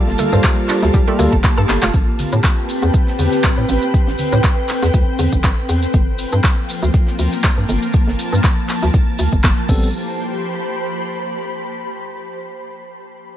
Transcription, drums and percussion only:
0.08 snare
0.18 closed hi-hat, open hi-hat, high conga, maracas
0.33 closed hi-hat, low conga, maracas
0.43 kick, snare, clap, closed hi-hat, maracas
0.69 clap, closed hi-hat, open hi-hat, maracas
0.83 snare, closed hi-hat, maracas
0.93 kick, closed hi-hat, maracas
1.19 closed hi-hat, open hi-hat, high conga, maracas
1.32 kick, closed hi-hat, maracas
1.43 kick, snare, clap, closed hi-hat, maracas
1.69 clap, closed hi-hat, open hi-hat, maracas
1.82 clap, closed hi-hat, maracas
1.93 kick, closed hi-hat, maracas
2.19 closed hi-hat, open hi-hat, high conga, maracas
2.33 closed hi-hat, maracas
2.44 kick, snare, clap, closed hi-hat, maracas
2.69 closed hi-hat, open hi-hat, maracas
2.82 closed hi-hat, maracas
2.94 kick, closed hi-hat, maracas
3.07 snare
3.19 open hi-hat, high conga, maracas
3.32 snare, closed hi-hat, maracas
3.44 kick, snare, clap, closed hi-hat, low conga, maracas
3.57 closed hi-hat
3.69 closed hi-hat, open hi-hat, maracas
3.82 closed hi-hat, maracas
3.94 kick, closed hi-hat, maracas
4.07 snare
4.18 closed hi-hat, open hi-hat, high conga, maracas
4.32 closed hi-hat, low conga, maracas
4.43 kick, snare, clap, closed hi-hat, maracas
4.69 clap, closed hi-hat, open hi-hat, maracas
4.83 snare, closed hi-hat, maracas
4.94 kick, closed hi-hat, maracas
5.19 closed hi-hat, open hi-hat, high conga, maracas
5.32 kick, closed hi-hat, maracas
5.43 kick, snare, clap, closed hi-hat, maracas
5.58 closed hi-hat
5.69 closed hi-hat, open hi-hat, maracas
5.82 snare, closed hi-hat, maracas
5.93 kick, closed hi-hat, maracas
6.18 closed hi-hat, open hi-hat, maracas
6.32 closed hi-hat, maracas
6.44 kick, snare, clap, closed hi-hat, maracas
6.69 closed hi-hat, open hi-hat, maracas
6.83 closed hi-hat, maracas
6.94 kick, closed hi-hat, maracas
7.07 snare
7.19 open hi-hat, maracas
7.32 snare, closed hi-hat, maracas
7.44 kick, snare, clap, closed hi-hat, maracas
7.58 closed hi-hat
7.68 closed hi-hat, open hi-hat, maracas
7.83 closed hi-hat, maracas
7.93 kick, closed hi-hat, maracas
8.08 snare
8.19 closed hi-hat, open hi-hat, maracas
8.33 closed hi-hat, maracas
8.44 kick, snare, clap, closed hi-hat, maracas
8.69 clap, closed hi-hat, open hi-hat, maracas
8.83 snare, closed hi-hat, maracas
8.94 kick, closed hi-hat, maracas
9.18 closed hi-hat, open hi-hat, maracas
9.32 kick, closed hi-hat, maracas
9.44 kick, snare, clap, closed hi-hat, maracas
9.57 closed hi-hat
9.69 kick, crash, maracas
9.83 maracas

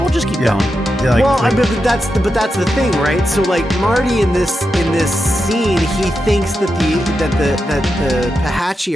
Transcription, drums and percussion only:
0.08 kick, closed hi-hat
0.21 closed hi-hat
0.34 closed hi-hat
0.47 closed hi-hat
0.60 kick, snare, closed hi-hat
0.73 closed hi-hat
0.86 closed hi-hat
0.99 closed hi-hat
1.12 kick, closed hi-hat
1.25 closed hi-hat
1.38 closed hi-hat
1.51 closed hi-hat
1.64 kick, snare, closed hi-hat
1.76 closed hi-hat
1.89 closed hi-hat
2.02 closed hi-hat
2.15 kick, closed hi-hat
2.28 closed hi-hat
2.41 closed hi-hat
2.54 closed hi-hat
2.67 kick, snare, closed hi-hat
2.80 closed hi-hat
2.93 closed hi-hat
3.06 closed hi-hat
3.19 kick, closed hi-hat
3.32 snare, closed hi-hat
3.44 closed hi-hat
3.58 closed hi-hat
3.70 kick, snare, closed hi-hat
3.83 closed hi-hat
3.96 closed hi-hat
4.09 closed hi-hat
4.22 kick, closed hi-hat
4.35 closed hi-hat
4.48 closed hi-hat
4.61 closed hi-hat
4.74 kick, snare, closed hi-hat
4.87 closed hi-hat
5.00 closed hi-hat
5.12 closed hi-hat
5.25 kick, closed hi-hat
5.38 closed hi-hat
5.51 closed hi-hat
5.64 closed hi-hat
5.77 kick, snare, closed hi-hat
5.90 closed hi-hat
6.03 closed hi-hat
6.16 closed hi-hat
6.29 kick, closed hi-hat
6.42 closed hi-hat
6.54 closed hi-hat
6.67 closed hi-hat
6.80 kick, snare, closed hi-hat
6.93 closed hi-hat
7.06 closed hi-hat
7.19 closed hi-hat
7.32 kick, closed hi-hat
7.45 snare, closed hi-hat
7.58 closed hi-hat
7.71 closed hi-hat
7.84 kick, snare, closed hi-hat
7.97 closed hi-hat
8.10 closed hi-hat
8.23 closed hi-hat
8.36 kick, closed hi-hat
8.49 closed hi-hat

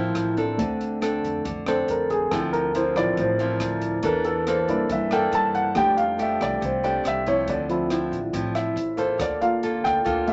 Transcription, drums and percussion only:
0.15 cross-stick, closed hi-hat
0.37 kick, closed hi-hat
0.59 kick, closed hi-hat
0.81 closed hi-hat
1.02 cross-stick, closed hi-hat
1.24 kick, closed hi-hat
1.45 kick, closed hi-hat
1.66 cross-stick, closed hi-hat
1.88 closed hi-hat
2.10 kick, closed hi-hat
2.32 kick, cross-stick, closed hi-hat
2.53 closed hi-hat
2.75 closed hi-hat
2.96 kick, cross-stick, closed hi-hat
3.17 kick, closed hi-hat
3.39 closed hi-hat
3.60 cross-stick, closed hi-hat
3.82 kick, closed hi-hat
4.03 kick, closed hi-hat
4.24 closed hi-hat
4.47 cross-stick, closed hi-hat
4.68 kick, closed hi-hat
4.90 kick, closed hi-hat
5.11 cross-stick, closed hi-hat
5.33 closed hi-hat
5.54 kick, closed hi-hat
5.75 kick, cross-stick, closed hi-hat
5.98 closed hi-hat
6.19 closed hi-hat
6.41 kick, cross-stick, closed hi-hat
6.62 kick, closed hi-hat
6.84 closed hi-hat
7.05 cross-stick, closed hi-hat
7.26 kick, closed hi-hat
7.48 kick, closed hi-hat
7.69 closed hi-hat
7.90 cross-stick, closed hi-hat
8.12 kick, closed hi-hat
8.33 kick, closed hi-hat
8.55 cross-stick, closed hi-hat
8.77 closed hi-hat
8.98 kick, closed hi-hat
9.19 kick, cross-stick, closed hi-hat
9.42 closed hi-hat
9.63 closed hi-hat
9.84 kick, cross-stick, closed hi-hat
10.06 kick, closed hi-hat
10.27 closed hi-hat

